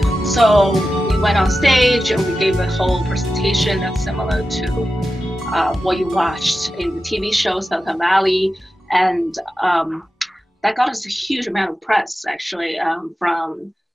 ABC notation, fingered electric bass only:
X:1
M:4/4
L:1/16
Q:1/4=84
K:D
V:1 name="Fingered electric bass" clef=bass
D,,3 D,,2 z E,,4 D,,4 A,,,2 | B,,,3 B,,,2 z C,,4 B,,,4 C,,2 | D,,3 D,,2 z E,,4 D,,4 F,,,2 | G,,,3 G,,,2 z B,,,2 D,,2 D,,4 C,,2 |]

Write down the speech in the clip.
So we went on stage and we gave a whole presentation that's similar to uh, what you watched in the TV show Silicon Valley. And um, that got us a huge amount of press actually um, from